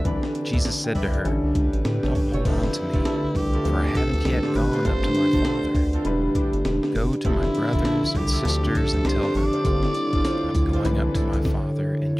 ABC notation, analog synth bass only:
X:1
M:4/4
L:1/16
Q:"Swing 16ths" 1/4=100
K:Ddor
V:1 name="Analog synth bass" clef=bass
C,, z2 D,, z2 C,,2 A,,, C,, ^C,, A,,, A,, A,,, z ^F,,, | F,,,2 z F,,, z C,, C,,2 D,,2 z D,, C,, z ^G,,, z | G,,,2 z G,,, z D,, D,,2 E,,,2 z G,,, E,,, z ^F,,, z | F,,,2 z F,,, z C,, C,,2 D,,2 z D,, C,, z ^G,,, z |
G,,,2 z G,,, z D,, D,,2 C,,2 z C,, z4 |]